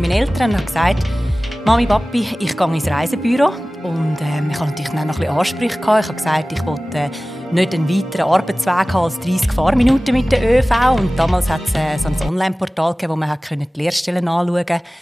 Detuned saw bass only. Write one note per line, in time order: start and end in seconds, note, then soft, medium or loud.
0.00 0.11 C2 medium
0.82 1.27 A#1 loud
1.67 1.76 D2 medium
1.75 1.97 F1 medium
9.42 9.88 F1 loud
10.12 10.57 F1 loud
10.59 11.50 F1 medium
11.98 12.29 F1 loud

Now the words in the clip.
meinen Eltern und habe gesagt, Mami, Papi, ich gehe ins Reisebüro und ähm, ich habe natürlich noch ein bisschen Ansprüche gehabt. Ich habe gesagt, ich wollte äh, nicht einen weiteren Arbeitsweg haben als 30 Fahrminuten mit der ÖV und damals hat es äh, so ein Online-Portal gegeben, wo man hat die Lehrstellen anschauen konnte.